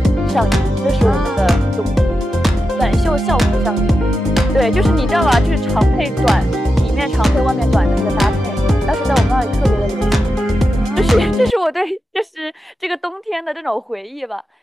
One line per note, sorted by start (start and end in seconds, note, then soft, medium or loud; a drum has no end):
0.05 0.15 G1 loud
0.05 1.46 G2 medium
0.05 1.46 G3 medium
0.05 1.46 C4 medium
0.05 0.16 C4 medium
0.05 1.46 D4 medium
0.05 1.46 C5 medium
0.05 1.95 C5 medium
0.05 1.95 D5 medium
0.05 1.95 G5 medium
0.05 1.95 D6 medium
0.05 kick loud
0.05 closed hi-hat medium
0.17 0.27 G1 medium
0.17 0.28 F4 medium
0.29 0.40 G3 medium
0.29 closed hi-hat medium
0.41 0.51 G1 medium
0.41 0.52 G3 medium
0.41 closed hi-hat medium
0.53 0.63 G1 loud
0.53 0.64 G4 medium
0.53 kick loud
0.53 clap loud
0.53 closed hi-hat medium
0.65 0.75 G1 medium
0.65 0.76 G3 medium
0.65 closed hi-hat medium
0.77 0.88 G3 medium
0.77 closed hi-hat medium
0.89 0.99 G1 medium
0.89 1.00 G3 medium
0.89 closed hi-hat medium
1.01 1.11 G2 medium
1.01 1.12 G#4 medium
1.01 kick loud
1.01 closed hi-hat medium
1.13 1.23 F1 medium
1.13 1.24 G3 medium
1.13 closed hi-hat soft
1.25 1.88 A#4 medium
1.25 closed hi-hat medium
1.37 1.47 C2 medium
1.37 closed hi-hat medium
1.49 1.59 G1 loud
1.49 1.94 G2 medium
1.49 1.94 G3 medium
1.49 1.94 C4 medium
1.49 1.94 D4 medium
1.49 1.94 F5 medium
1.49 kick loud
1.49 clap loud
1.49 closed hi-hat medium
1.61 1.71 G1 medium
1.61 closed hi-hat soft
1.73 closed hi-hat medium
1.85 1.95 G1 medium
1.85 closed hi-hat medium
1.97 2.07 F1 loud
1.97 3.38 G#3 medium
1.97 5.77 G#3 medium
1.97 3.38 F4 medium
1.97 3.38 G4 medium
1.97 3.38 C5 medium
1.97 2.08 C5 medium
1.97 3.87 F5 medium
1.97 3.87 G5 medium
1.97 5.77 C6 medium
1.97 kick loud
1.97 closed hi-hat medium
2.09 2.19 F1 medium
2.09 2.20 F4 medium
2.21 2.32 F4 medium
2.21 closed hi-hat medium
2.33 2.43 F1 medium
2.33 2.44 C5 medium
2.33 closed hi-hat medium
2.44 2.55 F1 loud
2.44 2.56 F4 medium
2.44 kick loud
2.44 clap loud
2.44 closed hi-hat medium
2.57 2.67 D#1 medium
2.57 2.68 F4 medium
2.57 closed hi-hat soft
2.69 2.80 C5 medium
2.69 closed hi-hat medium
2.80 2.91 F1 medium
2.80 2.92 F4 medium
2.80 closed hi-hat medium
2.93 3.03 F1 loud
2.93 3.04 F4 medium
2.93 kick loud
2.93 closed hi-hat medium
3.05 3.15 F1 medium
3.05 3.16 F4 medium
3.05 closed hi-hat medium
3.18 closed hi-hat medium
3.29 3.39 F1 medium
3.29 3.40 F4 medium
3.29 closed hi-hat medium
3.40 3.51 F1 loud
3.40 3.86 G#3 medium
3.40 3.86 F4 medium
3.40 3.52 F4 medium
3.40 3.86 G4 medium
3.40 3.86 D#5 medium
3.40 kick loud
3.40 clap loud
3.40 closed hi-hat medium
3.53 3.63 F1 medium
3.53 3.64 C5 medium
3.53 closed hi-hat soft
3.65 3.76 F4 medium
3.65 closed hi-hat medium
3.77 3.88 F1 medium
3.77 3.88 F4 medium
3.77 closed hi-hat medium
3.89 3.99 G#1 medium
3.89 5.19 G#2 medium
3.89 5.19 G#3 medium
3.89 5.19 C4 medium
3.89 5.19 D#4 medium
3.89 4.00 F4 medium
3.89 5.79 C5 medium
3.89 5.19 C5 medium
3.89 5.79 D#5 medium
3.89 kick loud
3.89 closed hi-hat medium
4.01 4.11 G#1 medium
4.01 4.12 A#4 medium
4.13 4.24 D#4 medium
4.13 closed hi-hat medium
4.25 4.35 G#1 medium
4.25 4.36 D#4 medium
4.25 closed hi-hat medium
4.37 4.47 G#1 medium
4.37 4.48 C5 medium
4.37 kick loud
4.37 clap loud
4.37 closed hi-hat medium
4.49 4.59 G#1 medium
4.49 4.59 D#4 medium
4.49 closed hi-hat soft
4.61 4.71 D#4 medium
4.61 closed hi-hat medium
4.73 4.83 G#1 medium
4.73 4.84 D#4 medium
4.73 closed hi-hat medium
4.85 4.95 G#2 loud
4.85 4.96 A#4 medium
4.85 kick loud
4.85 closed hi-hat medium
4.97 5.07 D#1 medium
4.97 5.08 D#4 medium
4.97 closed hi-hat soft
5.09 5.71 G#4 medium
5.09 closed hi-hat medium
5.21 5.31 C2 medium
5.21 5.78 G#2 medium
5.21 5.78 G#3 medium
5.21 5.78 C4 medium
5.21 5.78 D#4 medium
5.21 5.78 C5 medium
5.21 closed hi-hat medium
5.33 5.43 G#1 loud
5.33 kick loud
5.33 clap loud
5.33 closed hi-hat medium
5.45 5.55 G#1 medium
5.45 closed hi-hat soft
5.57 closed hi-hat medium
5.69 5.79 G#1 medium
5.69 closed hi-hat medium
5.81 5.91 C2 medium
5.81 7.22 C3 medium
5.81 7.22 G3 medium
5.81 7.22 C4 medium
5.81 7.71 D#4 medium
5.81 7.22 D#4 medium
5.81 5.92 G4 medium
5.81 7.71 A#4 medium
5.81 7.22 A#4 medium
5.81 11.50 G5 medium
5.81 7.71 C6 medium
5.81 kick loud
5.81 closed hi-hat medium
5.93 6.03 C2 medium
5.93 6.04 C4 medium
6.05 6.16 C4 medium
6.05 closed hi-hat medium
6.17 6.27 C2 medium
6.17 6.28 G4 medium
6.17 closed hi-hat medium
6.28 6.39 C2 loud
6.28 6.39 C4 medium
6.28 kick loud
6.28 clap loud
6.28 closed hi-hat medium
6.41 6.51 A#1 medium
6.41 6.52 C4 medium
6.41 closed hi-hat medium
6.53 6.64 G4 medium
6.53 closed hi-hat medium
6.65 6.75 C2 medium
6.65 6.75 C4 medium
6.65 closed hi-hat medium
6.77 6.87 C2 loud
6.77 6.87 C4 medium
6.77 kick loud
6.77 closed hi-hat medium
6.88 6.99 C2 medium
6.88 7.00 C4 medium
6.88 closed hi-hat soft
7.01 closed hi-hat medium
7.13 7.23 C2 medium
7.13 7.24 C4 medium
7.13 closed hi-hat medium
7.25 7.35 C2 loud
7.25 7.70 C3 medium
7.25 7.70 G3 medium
7.25 7.70 C4 medium
7.25 7.36 C4 medium
7.25 7.70 D#4 medium
7.25 7.70 D5 medium
7.25 kick loud
7.25 clap loud
7.25 closed hi-hat medium
7.37 7.47 C2 medium
7.37 7.48 G4 medium
7.37 closed hi-hat soft
7.49 7.60 C4 medium
7.49 closed hi-hat medium
7.61 7.71 C2 medium
7.61 7.72 C4 medium
7.61 closed hi-hat medium
7.73 7.83 G1 loud
7.73 9.14 G2 medium
7.73 9.14 G3 medium
7.73 7.84 C4 medium
7.73 9.14 C4 medium
7.73 9.14 D4 medium
7.73 9.14 C5 medium
7.73 9.63 C5 medium
7.73 9.63 D5 medium
7.73 9.63 D6 medium
7.73 kick loud
7.73 closed hi-hat medium
7.85 7.95 G1 medium
7.85 7.96 F4 medium
7.97 8.08 G3 medium
7.97 closed hi-hat medium
8.09 8.19 G1 medium
8.09 8.20 G3 medium
8.09 closed hi-hat medium
8.21 8.31 G1 loud
8.21 8.32 G4 medium
8.21 kick loud
8.21 clap loud
8.21 closed hi-hat medium
8.33 8.43 G1 medium
8.33 8.44 G3 medium
8.33 closed hi-hat medium
8.45 8.56 G3 medium
8.45 closed hi-hat medium
8.57 8.67 G1 medium
8.57 8.68 G3 medium
8.57 closed hi-hat medium
8.69 8.79 G2 loud
8.69 8.80 G#4 medium
8.69 kick loud
8.69 closed hi-hat medium
8.81 8.91 F1 medium
8.81 8.92 G3 medium
8.81 closed hi-hat medium
8.93 9.56 A#4 medium
8.93 closed hi-hat medium
9.05 9.15 C2 medium
9.05 closed hi-hat medium
9.17 9.27 G1 loud
9.17 9.62 G2 medium
9.17 9.62 G3 medium
9.17 9.62 C4 medium
9.17 9.62 D4 medium
9.17 9.62 F5 medium
9.17 kick loud
9.17 clap loud
9.17 closed hi-hat medium
9.29 9.39 G1 medium
9.29 closed hi-hat soft
9.41 closed hi-hat medium
9.53 9.63 G1 medium
9.53 closed hi-hat medium
9.65 9.75 F1 loud
9.65 11.06 G#3 medium
9.65 11.50 G#3 medium
9.65 11.06 F4 medium
9.65 11.06 G4 medium
9.65 9.76 G#4 medium
9.65 11.06 C5 medium
9.65 11.50 F5 medium
9.65 11.50 C6 medium
9.65 kick loud
9.65 closed hi-hat medium
9.77 9.87 F1 medium
9.77 9.88 C4 medium
9.89 10.00 C4 medium
9.89 closed hi-hat medium
10.01 10.11 F1 medium
10.01 10.12 G#4 medium
10.01 closed hi-hat medium
10.13 10.23 F1 loud
10.13 10.24 C4 medium
10.13 kick loud
10.13 clap loud
10.13 closed hi-hat medium
10.25 10.35 D#1 medium
10.25 10.36 C4 medium
10.25 closed hi-hat medium
10.37 10.48 G#4 medium
10.37 closed hi-hat medium
10.49 10.59 F1 medium
10.49 10.60 C4 medium
10.49 closed hi-hat medium
10.61 10.71 F1 loud
10.61 10.72 C4 medium
10.61 kick loud
10.61 closed hi-hat medium
10.73 10.83 F1 medium
10.73 10.84 C4 medium
10.73 closed hi-hat soft
10.85 closed hi-hat medium
10.96 11.07 F1 medium
10.96 11.08 C4 medium
10.96 closed hi-hat medium
11.09 11.19 F1 loud
11.09 11.50 G#3 medium
11.09 11.20 C4 medium
11.09 11.50 F4 medium
11.09 11.50 G4 medium
11.09 11.50 D#5 medium
11.09 kick loud
11.09 clap loud
11.09 closed hi-hat medium
11.21 11.31 F1 medium
11.21 11.32 G#4 medium
11.21 closed hi-hat soft
11.33 11.44 C4 medium
11.33 closed hi-hat medium
11.45 11.50 F1 medium
11.45 11.50 C4 medium
11.45 closed hi-hat medium